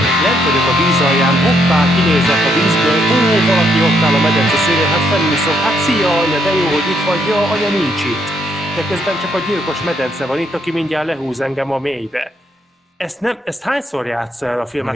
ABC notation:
X:1
M:4/4
L:1/8
Q:1/4=107
K:Gmix
V:1 name="Distorted electric guitar" clef=bass
[F,,C,F,]8 | [A,,E,A,]8 | [G,,D,G,]3 [G,,D,G,]4- [G,,D,G,] | [G,,D,G,]3 [G,,D,G,]4- [G,,D,G,] |
[F,,C,F,]3 [F,,C,F,]4- [F,,C,F,] | [F,,C,F,]3 [F,,C,F,]4- [F,,C,F,] |]